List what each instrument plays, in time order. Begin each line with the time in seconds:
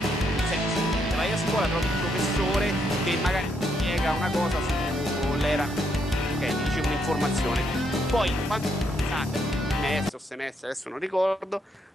0.02 picked electric bass D1, overdriven electric guitar D2 A2 D3, snare, open hi-hat
0.21 picked electric bass G1, overdriven electric guitar D2 A2 D3, kick
0.38 picked electric bass A1, overdriven electric guitar A2 E3 A3, lead electric guitar F#4 F#5, kick, crash
0.56 picked electric bass A1, overdriven electric guitar A2 E3 A3, lead electric guitar E4 E5
0.74 picked electric bass A1, overdriven electric guitar A2 E3 A3, snare, open hi-hat
0.93 picked electric bass E2, overdriven electric guitar A2 E3 A3, kick
1.11 picked electric bass E2, overdriven electric guitar A2 E3 A3, lead electric guitar F#4 F#5, kick, open hi-hat
1.23 lead electric guitar D5
1.29 picked electric bass A1, overdriven electric guitar A2 E3 A3, lead electric guitar E4 E5
1.46 picked electric bass C#2, overdriven electric guitar A2 E3 A3, snare, open hi-hat
1.64 picked electric bass A1, overdriven electric guitar A2 E3 A3, lead electric guitar D4 D5, kick
1.82 picked electric bass B1, overdriven electric guitar G2 D3 G3, kick, open hi-hat
2.00 picked electric bass B1, overdriven electric guitar G2 D3 G3
2.17 picked electric bass B1, overdriven electric guitar G2 D3 G3, snare, open hi-hat
2.35 picked electric bass B1, overdriven electric guitar G2 D3 G3, kick
2.54 overdriven electric guitar G2 D3 G3, picked electric bass B2, kick, open hi-hat
2.72 picked electric bass B1, overdriven electric guitar G2 D3 G3
2.90 picked electric bass B1, overdriven electric guitar G2 D3 G3, snare, open hi-hat
3.07 picked electric bass E2, overdriven electric guitar G2 D3 G3, snare
3.26 picked electric bass D1, overdriven electric guitar D2 A2 D3, kick, open hi-hat
3.44 picked electric bass D1, overdriven electric guitar D2 A2, open hi-hat
3.61 picked electric bass D1, overdriven electric guitar D2 A2, lead electric guitar D4 D5, snare, open hi-hat
3.80 picked electric bass B1, overdriven electric guitar D2 A2, kick, open hi-hat
3.98 picked electric bass C2, overdriven electric guitar C3 G3 C4, lead electric guitar G4 G5, kick, open hi-hat
4.15 picked electric bass G1, overdriven electric guitar C3 G3, open hi-hat
4.33 picked electric bass C2, overdriven electric guitar C3 G3, lead electric guitar F#4 F#5, snare, open hi-hat
4.51 picked electric bass E1, overdriven electric guitar C3 G3 C4, kick, open hi-hat
4.69 picked electric bass F1, overdriven electric guitar F2 C3 F3, lead electric guitar F4 F5, kick, open hi-hat
4.87 picked electric bass F1, overdriven electric guitar F2 C3, lead electric guitar D4 D5, open hi-hat
5.05 picked electric bass F1, overdriven electric guitar F2 C3, snare, open hi-hat
5.23 picked electric bass F1, overdriven electric guitar F2 C3, kick, open hi-hat
5.40 picked electric bass G1, overdriven electric guitar G2 D3 G3, kick, open hi-hat
5.58 picked electric bass D1, overdriven electric guitar G2 D3, open hi-hat
5.77 picked electric bass G1, overdriven electric guitar G2 D3, snare, open hi-hat
5.94 picked electric bass G1, overdriven electric guitar G2 D3, lead electric guitar D4 D5, kick, open hi-hat
6.12 picked electric bass D1, overdriven electric guitar D2 A2 D3, kick, open hi-hat
6.30 picked electric bass D1, overdriven electric guitar D2 A2, open hi-hat
6.47 picked electric bass D1, overdriven electric guitar D2 A2, lead electric guitar F#4 F#5, snare, open hi-hat
6.65 picked electric bass D1, overdriven electric guitar D2 A2, lead electric guitar F#4 F#5, kick, open hi-hat
6.84 picked electric bass C2, overdriven electric guitar C3 G3 C4, kick, open hi-hat
7.02 picked electric bass G1, overdriven electric guitar C3 G3, open hi-hat
7.20 picked electric bass C2, overdriven electric guitar C3 G3, snare, open hi-hat
7.37 picked electric bass C2, overdriven electric guitar C3 G3 C4, lead electric guitar F4 F5, kick, open hi-hat
7.55 picked electric bass F1, overdriven electric guitar F2 C3 F3, kick, open hi-hat
7.74 picked electric bass F1, overdriven electric guitar F2 C3, lead electric guitar C4 C5, open hi-hat
7.90 picked electric bass F1, overdriven electric guitar F2 C3, snare, open hi-hat
8.09 picked electric bass F1, overdriven electric guitar F2 C3, kick, open hi-hat
8.27 picked electric bass G1, overdriven electric guitar G2 D3 G3, kick, open hi-hat
8.45 picked electric bass D1, overdriven electric guitar G2 D3, open hi-hat
8.63 picked electric bass G1, overdriven electric guitar G2 D3, snare, open hi-hat
8.81 picked electric bass E1, overdriven electric guitar G2 D3, kick, open hi-hat
8.99 picked electric bass D1, overdriven electric guitar D2 A2 D3, kick, open hi-hat
9.17 picked electric bass D1, overdriven electric guitar D2 A2, open hi-hat
9.34 picked electric bass D1, overdriven electric guitar D2 A2, lead electric guitar D4 D5, snare, open hi-hat
9.52 picked electric bass B1, overdriven electric guitar D2 A2, kick, open hi-hat
9.70 picked electric bass C2, overdriven electric guitar C3 G3 C4, lead electric guitar G4 G5, kick, open hi-hat
9.88 picked electric bass G1, overdriven electric guitar C3 G3, open hi-hat
10.06 picked electric bass C2, overdriven electric guitar C3 G3, open hi-hat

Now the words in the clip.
O tu sei uno studente, vai a scuola, trovi il professore che magari ti spiega una cosa sull'era. Ok, ti dice un'informazione. Poi, Mhm. quando esami, trimestre o semestre, adesso non ricordo,